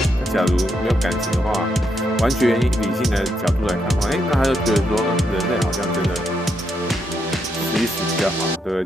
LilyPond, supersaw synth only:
\new Staff \with { instrumentName = "Supersaw synth" } { \time 4/4 \key a \minor \tempo 4 = 140 <a, a c'' e''>1~ | <a, a c'' e''>1 | <f, f a' d''>1~ | <f, f a' d''>1 |
<e, e g' d''>1 | }